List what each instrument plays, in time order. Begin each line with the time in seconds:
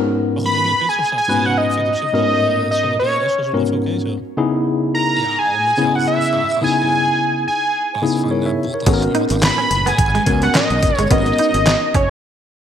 Already playing: tine electric piano G#2 B3 C#4 F#4 A#4
0.46 analog synth lead B5
0.89 analog synth lead G#5
1.18 analog synth lead G#5
1.28 tine electric piano G#2 B3 C#4 F#4 B4
1.46 analog synth lead F#5
1.58 analog synth lead D#5
2.13 tine electric piano G#2 B3 C#4 F#4 A#4, analog synth lead D#5
2.71 analog synth lead D#5
2.99 analog synth lead C#5
3.53 tine electric piano G#2 B3 C#4 F#4 A#4
4.37 tine electric piano C#3 B3 D#4 E4 G#4
4.95 analog synth lead A#5
5.39 analog synth lead G#5
5.77 tine electric piano C#3 B3 C#4 E4 G#4
5.95 analog synth lead F#5
6.08 analog synth lead E5
6.62 tine electric piano C#3 B3 D#4 E4 G#4, analog synth lead G#5
7.48 analog synth lead G#5
8.02 tine electric piano C#3 B3 D#4 E4 G#4
8.31 tine electric piano A#4 C#5
8.46 tine electric piano C#5 E5
8.74 tine electric piano A#4 C#5
8.86 fretless electric bass G#1, clean electric guitar G#3, tine electric piano B3 C#4 F#4 A4, kick, closed hi-hat
8.94 tine electric piano A#4
9.02 muted clean electric guitar stroke, closed hi-hat
9.15 clean electric guitar D#4, closed hi-hat
9.30 fretless electric bass G#1, closed hi-hat
9.42 analog synth lead B5, snare, clap, closed hi-hat
9.58 clean electric guitar C#4
9.71 fretless electric bass F#1, muted clean electric guitar stroke, closed hi-hat
9.86 clean electric guitar B3, analog synth lead G#5, closed hi-hat
9.98 fretless electric bass G#1, kick, closed hi-hat
10.15 clean electric guitar G#3, closed hi-hat
10.26 fretless electric bass C#2, tine electric piano B3 C#4 F#4 A#4, muted clean electric guitar stroke, kick, closed hi-hat
10.42 clean electric guitar B3, analog synth lead F#5, closed hi-hat
10.55 clean electric guitar C#4, analog synth lead D#5, snare, clap, closed hi-hat
10.70 fretless electric bass B1, muted clean electric guitar stroke, closed hi-hat
10.83 fretless electric bass F#1, kick, closed hi-hat
10.96 fretless electric bass G1, clean electric guitar G#3, analog synth lead C#5, closed hi-hat
11.10 fretless electric bass G#1, tine electric piano B3 C#4 F#4 A#4, clean electric guitar B3, analog synth lead D#5, kick, closed hi-hat
11.26 closed hi-hat
11.38 clean electric guitar D#4, closed hi-hat
11.54 fretless electric bass G#1, muted clean electric guitar stroke, closed hi-hat
11.66 muted clean electric guitar stroke, snare, clap, closed hi-hat
11.94 fretless electric bass F#1, clean electric guitar C#4, analog synth lead C#5, kick, closed hi-hat